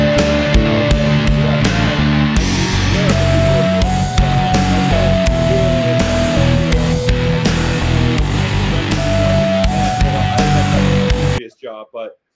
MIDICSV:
0, 0, Header, 1, 6, 480
1, 0, Start_track
1, 0, Tempo, 729040
1, 1554, Time_signature, 4, 2, 24, 8
1, 7494, End_track
2, 0, Start_track
2, 0, Title_t, "Soft synth lead"
2, 0, Program_c, 0, 80
2, 0, Note_on_c, 0, 74, 127
2, 1048, Note_off_c, 0, 74, 0
2, 2051, Note_on_c, 0, 76, 107
2, 2526, Note_on_c, 0, 78, 109
2, 2536, Note_off_c, 0, 76, 0
2, 3238, Note_on_c, 0, 76, 109
2, 3247, Note_off_c, 0, 78, 0
2, 4187, Note_on_c, 0, 73, 89
2, 4197, Note_off_c, 0, 76, 0
2, 4411, Note_off_c, 0, 73, 0
2, 4415, Note_on_c, 0, 71, 83
2, 5117, Note_off_c, 0, 71, 0
2, 5904, Note_on_c, 0, 76, 109
2, 6368, Note_on_c, 0, 78, 112
2, 6378, Note_off_c, 0, 76, 0
2, 7088, Note_on_c, 0, 71, 98
2, 7098, Note_off_c, 0, 78, 0
2, 7494, Note_off_c, 0, 71, 0
2, 7494, End_track
3, 0, Start_track
3, 0, Title_t, "Distorted electric guitar"
3, 0, Program_c, 1, 30
3, 0, Note_on_c, 1, 50, 100
3, 0, Note_on_c, 1, 57, 60
3, 0, Note_on_c, 1, 62, 74
3, 100, Note_off_c, 1, 50, 0
3, 108, Note_on_c, 1, 50, 84
3, 113, Note_off_c, 1, 57, 0
3, 120, Note_on_c, 1, 57, 80
3, 123, Note_off_c, 1, 62, 0
3, 131, Note_on_c, 1, 62, 81
3, 336, Note_off_c, 1, 62, 0
3, 344, Note_on_c, 1, 62, 83
3, 358, Note_off_c, 1, 57, 0
3, 366, Note_on_c, 1, 57, 72
3, 576, Note_off_c, 1, 50, 0
3, 584, Note_on_c, 1, 50, 94
3, 587, Note_off_c, 1, 57, 0
3, 595, Note_on_c, 1, 57, 99
3, 597, Note_off_c, 1, 62, 0
3, 605, Note_on_c, 1, 62, 115
3, 822, Note_off_c, 1, 62, 0
3, 830, Note_on_c, 1, 62, 75
3, 844, Note_off_c, 1, 57, 0
3, 852, Note_on_c, 1, 57, 63
3, 1060, Note_off_c, 1, 50, 0
3, 1068, Note_on_c, 1, 50, 63
3, 1070, Note_off_c, 1, 57, 0
3, 1078, Note_on_c, 1, 57, 72
3, 1084, Note_off_c, 1, 62, 0
3, 1092, Note_on_c, 1, 62, 78
3, 1300, Note_off_c, 1, 62, 0
3, 1308, Note_on_c, 1, 62, 64
3, 1320, Note_off_c, 1, 57, 0
3, 1328, Note_on_c, 1, 57, 62
3, 1537, Note_off_c, 1, 50, 0
3, 1537, Note_off_c, 1, 62, 0
3, 1545, Note_on_c, 1, 42, 90
3, 1547, Note_off_c, 1, 57, 0
3, 1562, Note_on_c, 1, 49, 96
3, 1571, Note_on_c, 1, 54, 108
3, 1670, Note_off_c, 1, 54, 0
3, 1673, Note_on_c, 1, 54, 66
3, 1689, Note_off_c, 1, 49, 0
3, 1697, Note_on_c, 1, 49, 57
3, 1910, Note_off_c, 1, 42, 0
3, 1913, Note_off_c, 1, 54, 0
3, 1916, Note_on_c, 1, 54, 67
3, 1933, Note_off_c, 1, 49, 0
3, 1941, Note_on_c, 1, 49, 52
3, 2035, Note_on_c, 1, 42, 86
3, 2041, Note_off_c, 1, 49, 0
3, 2049, Note_on_c, 1, 49, 84
3, 2052, Note_off_c, 1, 54, 0
3, 2054, Note_on_c, 1, 54, 100
3, 2258, Note_off_c, 1, 42, 0
3, 2266, Note_on_c, 1, 42, 76
3, 2272, Note_off_c, 1, 49, 0
3, 2280, Note_on_c, 1, 49, 80
3, 2290, Note_off_c, 1, 54, 0
3, 2293, Note_on_c, 1, 54, 86
3, 2397, Note_off_c, 1, 49, 0
3, 2397, Note_off_c, 1, 54, 0
3, 2630, Note_off_c, 1, 42, 0
3, 2751, Note_on_c, 1, 42, 78
3, 2765, Note_on_c, 1, 49, 81
3, 2772, Note_on_c, 1, 54, 92
3, 2871, Note_off_c, 1, 54, 0
3, 2873, Note_off_c, 1, 49, 0
3, 2975, Note_off_c, 1, 42, 0
3, 2983, Note_on_c, 1, 42, 80
3, 2997, Note_on_c, 1, 49, 81
3, 3004, Note_on_c, 1, 54, 90
3, 3211, Note_off_c, 1, 42, 0
3, 3219, Note_on_c, 1, 42, 71
3, 3224, Note_off_c, 1, 49, 0
3, 3231, Note_on_c, 1, 49, 74
3, 3238, Note_off_c, 1, 54, 0
3, 3241, Note_on_c, 1, 54, 90
3, 3341, Note_off_c, 1, 54, 0
3, 3344, Note_on_c, 1, 54, 74
3, 3359, Note_off_c, 1, 49, 0
3, 3367, Note_on_c, 1, 49, 63
3, 3452, Note_off_c, 1, 42, 0
3, 3455, Note_on_c, 1, 40, 94
3, 3466, Note_off_c, 1, 49, 0
3, 3469, Note_on_c, 1, 47, 111
3, 3474, Note_off_c, 1, 54, 0
3, 3477, Note_on_c, 1, 52, 106
3, 3575, Note_off_c, 1, 52, 0
3, 3583, Note_on_c, 1, 52, 69
3, 3596, Note_off_c, 1, 47, 0
3, 3604, Note_on_c, 1, 47, 56
3, 3816, Note_off_c, 1, 52, 0
3, 3824, Note_off_c, 1, 40, 0
3, 3824, Note_on_c, 1, 52, 66
3, 3836, Note_off_c, 1, 47, 0
3, 3844, Note_on_c, 1, 47, 54
3, 3935, Note_on_c, 1, 40, 85
3, 3940, Note_off_c, 1, 47, 0
3, 3948, Note_on_c, 1, 47, 106
3, 3949, Note_off_c, 1, 52, 0
3, 3957, Note_on_c, 1, 52, 103
3, 4178, Note_off_c, 1, 40, 0
3, 4186, Note_on_c, 1, 40, 78
3, 4193, Note_off_c, 1, 47, 0
3, 4200, Note_off_c, 1, 52, 0
3, 4201, Note_on_c, 1, 47, 79
3, 4208, Note_on_c, 1, 52, 90
3, 4301, Note_off_c, 1, 52, 0
3, 4306, Note_off_c, 1, 47, 0
3, 4549, Note_off_c, 1, 40, 0
3, 4657, Note_on_c, 1, 40, 86
3, 4668, Note_on_c, 1, 47, 79
3, 4679, Note_on_c, 1, 52, 89
3, 4778, Note_off_c, 1, 52, 0
3, 4783, Note_off_c, 1, 47, 0
3, 4887, Note_off_c, 1, 40, 0
3, 4895, Note_on_c, 1, 40, 84
3, 4906, Note_on_c, 1, 47, 88
3, 4919, Note_on_c, 1, 52, 82
3, 5123, Note_off_c, 1, 40, 0
3, 5130, Note_on_c, 1, 40, 81
3, 5136, Note_off_c, 1, 47, 0
3, 5143, Note_off_c, 1, 52, 0
3, 5143, Note_on_c, 1, 47, 78
3, 5151, Note_on_c, 1, 52, 89
3, 5238, Note_off_c, 1, 52, 0
3, 5246, Note_on_c, 1, 52, 74
3, 5259, Note_off_c, 1, 47, 0
3, 5267, Note_on_c, 1, 47, 66
3, 5365, Note_off_c, 1, 52, 0
3, 5367, Note_off_c, 1, 40, 0
3, 5371, Note_on_c, 1, 43, 82
3, 5375, Note_off_c, 1, 47, 0
3, 5387, Note_on_c, 1, 50, 108
3, 5395, Note_on_c, 1, 55, 102
3, 5492, Note_off_c, 1, 55, 0
3, 5495, Note_on_c, 1, 55, 72
3, 5508, Note_off_c, 1, 50, 0
3, 5516, Note_on_c, 1, 50, 59
3, 5729, Note_off_c, 1, 55, 0
3, 5732, Note_on_c, 1, 55, 69
3, 5747, Note_off_c, 1, 50, 0
3, 5754, Note_on_c, 1, 50, 58
3, 5844, Note_off_c, 1, 43, 0
3, 5847, Note_on_c, 1, 43, 81
3, 5852, Note_off_c, 1, 50, 0
3, 5860, Note_on_c, 1, 50, 99
3, 5870, Note_off_c, 1, 55, 0
3, 5873, Note_on_c, 1, 55, 105
3, 6087, Note_off_c, 1, 43, 0
3, 6090, Note_on_c, 1, 43, 80
3, 6096, Note_off_c, 1, 50, 0
3, 6104, Note_on_c, 1, 50, 85
3, 6108, Note_off_c, 1, 55, 0
3, 6111, Note_on_c, 1, 55, 88
3, 6219, Note_off_c, 1, 55, 0
3, 6224, Note_off_c, 1, 50, 0
3, 6460, Note_off_c, 1, 43, 0
3, 6582, Note_on_c, 1, 43, 70
3, 6594, Note_on_c, 1, 50, 87
3, 6603, Note_on_c, 1, 55, 99
3, 6707, Note_off_c, 1, 50, 0
3, 6709, Note_off_c, 1, 55, 0
3, 6814, Note_off_c, 1, 43, 0
3, 6821, Note_on_c, 1, 43, 83
3, 6835, Note_on_c, 1, 50, 82
3, 6843, Note_on_c, 1, 55, 85
3, 7057, Note_off_c, 1, 43, 0
3, 7065, Note_on_c, 1, 43, 77
3, 7070, Note_off_c, 1, 50, 0
3, 7078, Note_on_c, 1, 50, 82
3, 7083, Note_off_c, 1, 55, 0
3, 7086, Note_on_c, 1, 55, 82
3, 7171, Note_off_c, 1, 55, 0
3, 7179, Note_on_c, 1, 55, 73
3, 7193, Note_off_c, 1, 50, 0
3, 7201, Note_on_c, 1, 50, 56
3, 7289, Note_off_c, 1, 43, 0
3, 7297, Note_on_c, 1, 43, 107
3, 7300, Note_off_c, 1, 50, 0
3, 7308, Note_on_c, 1, 50, 99
3, 7311, Note_off_c, 1, 55, 0
3, 7319, Note_on_c, 1, 55, 110
3, 7406, Note_off_c, 1, 55, 0
3, 7414, Note_on_c, 1, 55, 76
3, 7428, Note_off_c, 1, 50, 0
3, 7436, Note_on_c, 1, 50, 54
3, 7494, Note_off_c, 1, 43, 0
3, 7494, Note_off_c, 1, 50, 0
3, 7494, Note_off_c, 1, 55, 0
3, 7494, End_track
4, 0, Start_track
4, 0, Title_t, "Fingered electric bass"
4, 0, Program_c, 2, 33
4, 106, Note_on_c, 2, 38, 88
4, 269, Note_off_c, 2, 38, 0
4, 362, Note_on_c, 2, 45, 84
4, 519, Note_off_c, 2, 45, 0
4, 597, Note_on_c, 2, 38, 95
4, 756, Note_off_c, 2, 38, 0
4, 834, Note_on_c, 2, 38, 85
4, 994, Note_off_c, 2, 38, 0
4, 1067, Note_on_c, 2, 33, 86
4, 1230, Note_off_c, 2, 33, 0
4, 1305, Note_on_c, 2, 38, 88
4, 1468, Note_off_c, 2, 38, 0
4, 1560, Note_on_c, 2, 30, 84
4, 1708, Note_off_c, 2, 30, 0
4, 1795, Note_on_c, 2, 30, 95
4, 1945, Note_off_c, 2, 30, 0
4, 2025, Note_on_c, 2, 30, 75
4, 2328, Note_off_c, 2, 30, 0
4, 2514, Note_on_c, 2, 30, 98
4, 2664, Note_off_c, 2, 30, 0
4, 2750, Note_on_c, 2, 30, 90
4, 2902, Note_off_c, 2, 30, 0
4, 2977, Note_on_c, 2, 30, 87
4, 3132, Note_off_c, 2, 30, 0
4, 3233, Note_on_c, 2, 30, 90
4, 3384, Note_off_c, 2, 30, 0
4, 3470, Note_on_c, 2, 28, 96
4, 3771, Note_off_c, 2, 28, 0
4, 3952, Note_on_c, 2, 28, 85
4, 4103, Note_off_c, 2, 28, 0
4, 4190, Note_on_c, 2, 28, 84
4, 4341, Note_off_c, 2, 28, 0
4, 4424, Note_on_c, 2, 28, 89
4, 4577, Note_off_c, 2, 28, 0
4, 4666, Note_on_c, 2, 28, 93
4, 4818, Note_off_c, 2, 28, 0
4, 4915, Note_on_c, 2, 28, 85
4, 5065, Note_off_c, 2, 28, 0
4, 5145, Note_on_c, 2, 28, 88
4, 5297, Note_off_c, 2, 28, 0
4, 5392, Note_on_c, 2, 31, 99
4, 5542, Note_off_c, 2, 31, 0
4, 5618, Note_on_c, 2, 31, 91
4, 5773, Note_off_c, 2, 31, 0
4, 5869, Note_on_c, 2, 31, 88
4, 6170, Note_off_c, 2, 31, 0
4, 6349, Note_on_c, 2, 31, 104
4, 6500, Note_off_c, 2, 31, 0
4, 6590, Note_on_c, 2, 31, 101
4, 6740, Note_off_c, 2, 31, 0
4, 6836, Note_on_c, 2, 31, 78
4, 6985, Note_off_c, 2, 31, 0
4, 7066, Note_on_c, 2, 31, 84
4, 7218, Note_off_c, 2, 31, 0
4, 7311, Note_on_c, 2, 31, 95
4, 7494, Note_off_c, 2, 31, 0
4, 7494, End_track
5, 0, Start_track
5, 0, Title_t, "Muted distorted electric guitar strokes"
5, 2399, Note_on_c, 9, 29, 55
5, 2465, Note_off_c, 9, 29, 0
5, 2874, Note_on_c, 9, 29, 50
5, 2940, Note_off_c, 9, 29, 0
5, 4309, Note_on_c, 9, 29, 46
5, 4375, Note_off_c, 9, 29, 0
5, 4786, Note_on_c, 9, 29, 52
5, 4852, Note_off_c, 9, 29, 0
5, 6222, Note_on_c, 9, 29, 50
5, 6288, Note_off_c, 9, 29, 0
5, 6712, Note_on_c, 9, 29, 51
5, 6777, Note_off_c, 9, 29, 0
5, 7494, End_track
6, 0, Start_track
6, 0, Title_t, "Drums"
6, 119, Note_on_c, 9, 49, 59
6, 123, Note_on_c, 9, 38, 108
6, 185, Note_off_c, 9, 49, 0
6, 189, Note_off_c, 9, 38, 0
6, 358, Note_on_c, 9, 36, 84
6, 424, Note_off_c, 9, 36, 0
6, 599, Note_on_c, 9, 36, 99
6, 606, Note_on_c, 9, 49, 55
6, 665, Note_off_c, 9, 36, 0
6, 671, Note_off_c, 9, 49, 0
6, 838, Note_on_c, 9, 36, 89
6, 904, Note_off_c, 9, 36, 0
6, 1082, Note_on_c, 9, 49, 53
6, 1087, Note_on_c, 9, 38, 101
6, 1148, Note_off_c, 9, 49, 0
6, 1152, Note_off_c, 9, 38, 0
6, 1557, Note_on_c, 9, 36, 104
6, 1559, Note_on_c, 9, 57, 108
6, 1623, Note_off_c, 9, 36, 0
6, 1625, Note_off_c, 9, 57, 0
6, 1926, Note_on_c, 9, 38, 30
6, 1991, Note_off_c, 9, 38, 0
6, 2033, Note_on_c, 9, 46, 55
6, 2038, Note_on_c, 9, 38, 111
6, 2099, Note_off_c, 9, 46, 0
6, 2104, Note_off_c, 9, 38, 0
6, 2513, Note_on_c, 9, 36, 107
6, 2513, Note_on_c, 9, 46, 57
6, 2579, Note_off_c, 9, 36, 0
6, 2579, Note_off_c, 9, 46, 0
6, 2751, Note_on_c, 9, 36, 82
6, 2817, Note_off_c, 9, 36, 0
6, 2988, Note_on_c, 9, 46, 52
6, 2992, Note_on_c, 9, 38, 100
6, 3053, Note_off_c, 9, 46, 0
6, 3058, Note_off_c, 9, 38, 0
6, 3462, Note_on_c, 9, 46, 57
6, 3469, Note_on_c, 9, 36, 106
6, 3528, Note_off_c, 9, 46, 0
6, 3535, Note_off_c, 9, 36, 0
6, 3946, Note_on_c, 9, 46, 61
6, 3951, Note_on_c, 9, 38, 107
6, 4012, Note_off_c, 9, 46, 0
6, 4017, Note_off_c, 9, 38, 0
6, 4425, Note_on_c, 9, 46, 51
6, 4427, Note_on_c, 9, 36, 107
6, 4491, Note_off_c, 9, 46, 0
6, 4493, Note_off_c, 9, 36, 0
6, 4668, Note_on_c, 9, 36, 76
6, 4734, Note_off_c, 9, 36, 0
6, 4904, Note_on_c, 9, 46, 50
6, 4909, Note_on_c, 9, 38, 99
6, 4970, Note_off_c, 9, 46, 0
6, 4975, Note_off_c, 9, 38, 0
6, 5386, Note_on_c, 9, 46, 54
6, 5388, Note_on_c, 9, 36, 114
6, 5452, Note_off_c, 9, 46, 0
6, 5454, Note_off_c, 9, 36, 0
6, 5868, Note_on_c, 9, 46, 55
6, 5872, Note_on_c, 9, 38, 110
6, 5934, Note_off_c, 9, 46, 0
6, 5938, Note_off_c, 9, 38, 0
6, 6346, Note_on_c, 9, 46, 57
6, 6348, Note_on_c, 9, 36, 101
6, 6412, Note_off_c, 9, 46, 0
6, 6414, Note_off_c, 9, 36, 0
6, 6474, Note_on_c, 9, 38, 35
6, 6540, Note_off_c, 9, 38, 0
6, 6590, Note_on_c, 9, 36, 75
6, 6656, Note_off_c, 9, 36, 0
6, 6832, Note_on_c, 9, 46, 51
6, 6837, Note_on_c, 9, 38, 96
6, 6898, Note_off_c, 9, 46, 0
6, 6903, Note_off_c, 9, 38, 0
6, 7309, Note_on_c, 9, 36, 112
6, 7311, Note_on_c, 9, 46, 56
6, 7375, Note_off_c, 9, 36, 0
6, 7377, Note_off_c, 9, 46, 0
6, 7494, End_track
0, 0, End_of_file